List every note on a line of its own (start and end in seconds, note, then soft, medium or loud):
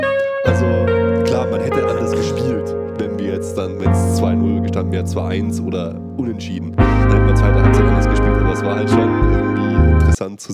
0.03 0.47 C#5 loud
0.45 1.08 F#2 soft
0.45 1.08 F3 soft
0.45 1.09 A#3 medium
0.45 0.85 C5 medium
0.87 1.75 A#4 medium
1.72 5.91 G#4 medium
3.85 4.46 F#2 soft
3.85 4.47 F3 soft
3.85 4.47 A#3 medium
6.78 8.46 G#1 loud
6.78 7.36 G#2 medium
6.78 10.15 G#3 medium
6.78 7.36 A#3 medium
6.78 7.37 C4 medium
6.78 10.15 C4 medium
6.78 7.37 D#4 medium
6.78 7.37 G4 loud
6.78 10.15 G5 medium
7.64 8.45 G#2 medium
7.64 8.46 A#3 medium
7.64 8.46 C4 medium
7.64 8.47 D#4 medium
7.64 7.75 G4 medium
7.73 8.50 G#4 loud
8.90 9.72 G#2 medium
8.90 9.72 A#3 medium
8.90 9.73 C4 medium
8.90 9.73 D#4 medium
8.90 9.73 F4 medium
9.21 9.34 G#1 medium
9.78 10.15 D#2 medium